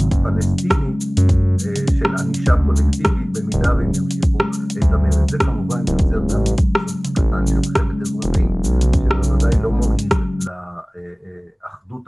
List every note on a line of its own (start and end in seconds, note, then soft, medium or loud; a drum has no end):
0.00 cabasa soft
0.11 0.54 F#1 medium
0.11 0.27 C#4 medium
0.11 kick loud
0.11 closed hi-hat soft
0.11 cabasa soft
0.28 0.35 F#3 medium
0.40 0.57 C#3 medium
0.40 cabasa medium
0.58 closed hi-hat soft
0.58 cabasa soft
0.70 kick loud
0.70 cross-stick medium
0.70 closed hi-hat soft
0.70 cabasa soft
0.87 1.28 G#3 medium
1.01 cabasa medium
1.17 1.55 F#2 medium
1.17 closed hi-hat medium
1.17 cabasa soft
1.28 1.45 F#3 medium
1.28 kick loud
1.28 closed hi-hat soft
1.28 cabasa soft
1.59 cabasa medium
1.75 1.82 C#3 medium
1.75 closed hi-hat medium
1.75 cabasa soft
1.87 2.04 C#4 medium
1.87 kick medium
1.87 closed hi-hat soft
1.87 cabasa soft
2.05 2.12 F#3 medium
2.05 cross-stick medium
2.17 2.34 C#3 medium
2.17 cabasa medium
2.34 closed hi-hat medium
2.34 cabasa soft
2.46 2.89 D2 medium
2.46 kick loud
2.46 closed hi-hat soft
2.46 cabasa soft
2.64 3.04 G#3 medium
2.76 cabasa medium
2.93 closed hi-hat soft
2.93 cabasa soft
3.05 3.22 F#3 medium
3.05 kick loud
3.05 cross-stick medium
3.05 closed hi-hat soft
3.05 cabasa soft
3.35 cabasa medium
3.52 3.91 D1 medium
3.52 3.59 C#3 medium
3.52 closed hi-hat medium
3.52 cabasa soft
3.64 3.81 C#4 medium
3.64 kick loud
3.64 closed hi-hat soft
3.64 cabasa soft
3.81 3.88 F#3 medium
3.93 4.10 C#3 medium
3.93 cabasa medium
4.11 closed hi-hat soft
4.11 cabasa soft
4.23 kick loud
4.23 closed hi-hat soft
4.23 cabasa soft
4.40 4.81 G#3 medium
4.40 cross-stick medium
4.53 cabasa medium
4.70 closed hi-hat soft
4.70 cabasa soft
4.82 5.24 D2 medium
4.82 4.98 F#3 medium
4.82 kick loud
4.82 closed hi-hat soft
4.82 cabasa soft
5.12 cabasa medium
5.28 5.36 C#3 medium
5.28 closed hi-hat soft
5.28 cabasa soft
5.40 5.57 C#4 medium
5.40 kick loud
5.40 cross-stick medium
5.40 closed hi-hat soft
5.40 cabasa soft
5.58 5.65 F#3 medium
5.70 5.86 C#3 medium
5.70 cabasa medium
5.87 6.30 D1 medium
5.87 closed hi-hat medium
5.87 cabasa soft
5.99 kick loud
5.99 closed hi-hat soft
5.99 cabasa soft
6.17 6.57 G#3 medium
6.29 6.54 A1 medium
6.29 cabasa medium
6.46 closed hi-hat soft
6.46 cabasa soft
6.58 6.75 F#3 medium
6.58 kick loud
6.58 closed hi-hat soft
6.58 cabasa soft
6.75 cross-stick medium
6.88 cabasa medium
7.05 7.12 C#3 medium
7.05 closed hi-hat medium
7.05 cabasa soft
7.16 7.59 A1 medium
7.16 7.33 C#4 medium
7.16 kick loud
7.16 closed hi-hat soft
7.16 cabasa soft
7.34 7.41 F#3 medium
7.46 7.63 C#3 medium
7.46 cabasa medium
7.63 closed hi-hat soft
7.63 cabasa soft
7.75 kick loud
7.75 cross-stick medium
7.75 closed hi-hat soft
7.75 cabasa soft
7.93 8.33 G#3 medium
8.05 cabasa medium
8.22 8.66 E1 medium
8.22 closed hi-hat medium
8.22 cabasa soft
8.34 8.51 F#3 medium
8.34 kick loud
8.34 closed hi-hat soft
8.34 cabasa soft
8.64 9.49 B1 medium
8.64 cabasa medium
8.81 8.88 C#3 medium
8.81 closed hi-hat soft
8.81 cabasa soft
8.93 9.10 C#4 medium
8.93 kick medium
8.93 closed hi-hat soft
8.93 cabasa soft
9.11 9.18 F#3 medium
9.11 cross-stick medium
9.23 9.40 C#3 medium
9.23 cabasa medium
9.40 closed hi-hat soft
9.40 cabasa soft
9.52 9.95 A1 medium
9.52 kick loud
9.52 closed hi-hat soft
9.52 cabasa soft
9.70 10.10 G#3 medium
9.82 cabasa medium
9.99 closed hi-hat medium
9.99 cabasa soft
10.11 10.28 F#3 medium
10.11 kick medium
10.11 cross-stick medium
10.11 closed hi-hat soft
10.11 cabasa soft
10.41 cabasa medium